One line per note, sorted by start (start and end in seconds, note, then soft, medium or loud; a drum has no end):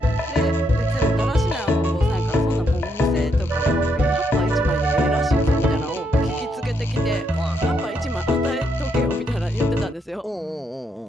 0.00 0.16 A1 medium
0.00 0.33 E5 medium
0.00 0.33 A5 medium
0.00 bombo low medium
0.00 cowbell loud
0.00 long guiro medium
0.19 bombo rim medium
0.36 0.63 E2 medium
0.36 0.59 C#4 medium
0.36 0.59 E4 medium
0.36 0.59 A4 medium
0.36 0.67 C#5 medium
0.36 0.68 E5 medium
0.36 bombo rim medium
0.36 cowbell medium
0.36 high conga medium
0.36 short guiro medium
0.53 short guiro medium
0.69 0.95 A1 medium
0.69 0.85 C#5 medium
0.69 0.84 E5 medium
0.69 bombo low medium
0.69 cowbell medium
0.69 long guiro medium
0.85 1.17 C#5 medium
0.85 1.16 E5 medium
1.02 1.28 A1 loud
1.02 1.25 C#4 medium
1.02 1.25 E4 medium
1.02 1.25 A4 medium
1.02 bombo rim medium
1.02 cowbell medium
1.02 high conga medium
1.02 low conga medium
1.02 low timbale medium
1.02 short guiro medium
1.19 1.35 C#5 medium
1.19 short guiro medium
1.35 1.48 A1 medium
1.35 1.52 A4 medium
1.35 bombo low medium
1.35 cowbell loud
1.35 long guiro medium
1.51 1.68 B4 medium
1.51 bombo rim medium
1.68 1.94 E2 medium
1.68 1.91 C#4 medium
1.68 1.91 E4 medium
1.68 1.92 A4 medium
1.68 1.84 C#5 medium
1.68 bombo rim medium
1.68 cowbell medium
1.68 high conga medium
1.68 short guiro medium
1.84 1.90 C#5 medium
1.84 short guiro medium
2.00 2.27 A1 medium
2.00 2.63 A4 medium
2.00 bombo low medium
2.00 cowbell medium
2.00 long guiro medium
2.33 2.60 A1 loud
2.33 2.57 C#4 medium
2.33 2.57 E4 medium
2.33 2.58 A4 medium
2.33 bombo rim medium
2.33 cowbell medium
2.33 high conga medium
2.33 low timbale medium
2.33 short guiro medium
2.50 short guiro medium
2.66 2.80 E1 medium
2.66 bombo low medium
2.66 cowbell loud
2.66 long guiro medium
2.83 bombo rim medium
2.99 3.26 B1 medium
2.99 3.23 B3 medium
2.99 3.23 E4 medium
2.99 3.23 G#4 medium
2.99 bombo rim medium
2.99 cowbell medium
2.99 high conga medium
2.99 short guiro medium
3.16 high conga medium
3.16 short guiro medium
3.32 3.59 E1 medium
3.32 bombo low medium
3.32 cowbell medium
3.32 long guiro medium
3.50 3.96 B4 medium
3.50 3.96 D5 loud
3.66 3.92 E1 loud
3.66 3.89 B3 medium
3.66 3.89 E4 medium
3.66 3.90 G#4 medium
3.66 bombo rim medium
3.66 cowbell medium
3.66 high conga medium
3.66 low conga medium
3.66 low timbale medium
3.66 short guiro medium
3.82 short guiro medium
3.99 4.12 D2 medium
3.99 4.30 D5 loud
3.99 4.30 F#5 loud
3.99 bombo low medium
3.99 cowbell loud
3.99 long guiro medium
4.31 4.58 A1 medium
4.31 4.55 D4 medium
4.31 4.55 F#4 medium
4.31 4.48 A4 medium
4.31 4.56 A4 medium
4.31 4.48 E5 medium
4.31 bombo rim medium
4.31 cowbell medium
4.31 high conga medium
4.31 short guiro medium
4.48 4.80 B4 medium
4.48 4.81 D5 loud
4.48 short guiro medium
4.65 4.91 D2 medium
4.65 bombo low medium
4.65 cowbell medium
4.65 long guiro medium
4.82 5.28 D5 medium
4.82 5.33 F#5 loud
4.98 5.24 D2 medium
4.98 5.21 D4 medium
4.98 5.21 F#4 medium
4.98 5.21 A4 medium
4.98 bombo rim medium
4.98 cowbell medium
4.98 high conga medium
4.98 low timbale medium
4.98 short guiro medium
5.14 short guiro medium
5.31 5.43 A1 medium
5.31 5.42 C#4 medium
5.31 5.42 E4 medium
5.31 5.41 A4 loud
5.31 5.42 A4 medium
5.31 5.41 C#5 loud
5.31 5.42 E5 loud
5.31 bombo low loud
5.31 high conga loud
5.31 high timbale medium
5.31 long guiro loud
5.47 5.60 A1 loud
5.47 5.58 C#4 medium
5.47 5.58 E4 medium
5.47 5.58 A4 medium
5.47 5.58 C#5 medium
5.47 5.58 E5 medium
5.47 bombo low medium
5.47 high conga medium
5.47 high timbale medium
5.47 long guiro loud
5.63 5.76 A1 medium
5.63 5.74 C#4 loud
5.63 5.74 E4 medium
5.63 5.74 A4 loud
5.63 5.74 A4 medium
5.63 5.88 A4 medium
5.63 5.74 C#5 medium
5.63 5.74 E5 medium
5.63 bombo low medium
5.63 high conga loud
5.63 high timbale loud
5.63 long guiro medium
5.88 5.96 B4 medium
5.97 6.28 A4 medium
6.13 6.26 A1 loud
6.13 6.24 C#4 medium
6.13 6.24 E4 medium
6.13 6.24 A4 medium
6.13 6.24 C#5 loud
6.13 6.24 E5 loud
6.13 bombo low loud
6.13 high conga loud
6.13 high timbale medium
6.13 long guiro medium
6.30 6.60 A4 medium
6.63 7.16 A1 medium
6.63 high timbale medium
6.63 long guiro medium
6.96 7.19 C#4 medium
6.96 7.19 E4 medium
6.96 7.19 A4 medium
6.96 7.30 C#5 medium
6.96 high conga medium
6.96 high timbale medium
6.96 short guiro medium
7.12 high timbale medium
7.12 short guiro medium
7.28 7.55 E2 medium
7.28 7.63 E5 medium
7.28 high timbale medium
7.28 long guiro medium
7.61 7.75 E2 medium
7.61 7.85 C#4 medium
7.61 7.85 E4 medium
7.61 7.85 A4 medium
7.61 7.79 F#5 loud
7.61 high conga medium
7.61 high timbale medium
7.61 low timbale medium
7.61 short guiro medium
7.77 9.06 E5 medium
7.77 high timbale medium
7.77 short guiro medium
7.95 8.48 E1 medium
7.95 high timbale medium
7.95 long guiro medium
8.28 8.51 B3 medium
8.28 8.51 E4 medium
8.28 8.51 G#4 medium
8.28 high conga medium
8.28 high timbale medium
8.28 short guiro medium
8.44 high timbale medium
8.44 short guiro medium
8.61 8.88 B1 medium
8.61 high timbale medium
8.61 long guiro medium
8.94 9.07 B1 medium
8.94 9.17 B3 medium
8.94 9.18 E4 medium
8.94 9.18 G#4 medium
8.94 high conga medium
8.94 high timbale medium
8.94 low timbale medium
8.94 short guiro medium
9.11 high timbale medium
9.11 short guiro medium
9.27 9.80 A1 medium
9.27 high timbale medium
9.27 long guiro medium
9.60 9.83 C#4 medium
9.60 9.83 E4 medium
9.60 9.84 A4 medium
9.60 high conga medium
9.60 high timbale medium
9.60 short guiro medium
9.77 high conga medium
9.77 high timbale medium
9.77 short guiro medium